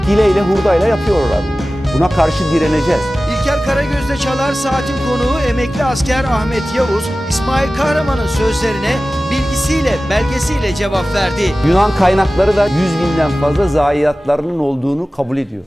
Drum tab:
CC |--------|--------|--------|--------|
HH |xxxxxxxx|xxxxxxxx|xxxxxxxo|xxxxxxxx|
SD |--o---o-|--oo--o-|--o---o-|--o---o-|
BD |o---oo-o|o---oo-o|----oo-o|o---oo-o|

CC |--------|--------|----x---|
HH |xxxxxxxx|xxxxxxxx|xxxx----|
SD |--o---o-|--oo--o-|--o-----|
BD |o---oo-o|o---oo-o|----o---|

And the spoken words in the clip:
Hileyle hurdayla yapıyorlar bunu. Buna karşı direneceğiz. İlker Karagöz'de Çalar Saat'in konuğu emekli asker Ahmet Yavuz, İsmail Kahraman'ın sözlerine bilgisiyle, belgesiyle cevap verdi. Yunan kaynakları da 100 binden fazla zayiatlarının olduğunu kabul ediyor.